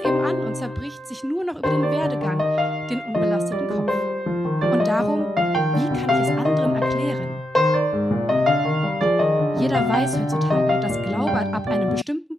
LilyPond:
<<
  \new Staff \with { instrumentName = "Grand piano" } { \time 2/4 \key c \minor \tempo 4 = 81 << { c''4. r8 | c''16 d''8. ees''16 f''8. | ees''8 d''8 c''4 | d''16 ees''8. f''16 g''8. |
f''8 ees''8 c''4 | c''16 d''8. ees''16 f''8. | d''16 ees''8. f''16 g''8. | ees''16 f''8. g''8 d''8 | } \\ { r2 | g'2 | f'2 | g'2 |
g'2 | bes'4 r4 | aes'4 r4 | g'4 r4 | } >> }
  \new Staff \with { instrumentName = "Grand piano" } { \clef bass \time 2/4 \key c \minor <c ees' g'>4 r4 | ees8 d16 ees4~ ees16 | f8 g16 aes16 g8 f16 ees16 | f16 g16 aes16 g16 f16 ees16 d16 b,16 |
c16 d16 ees16 c4~ c16 | ees8 aes,16 bes,16 c16 d16 ees16 g16 | f16 ees16 d16 c16 b,16 c16 d16 ees16 | c8 bes,16 aes,16 g,8 b,16 b,16 | }
>>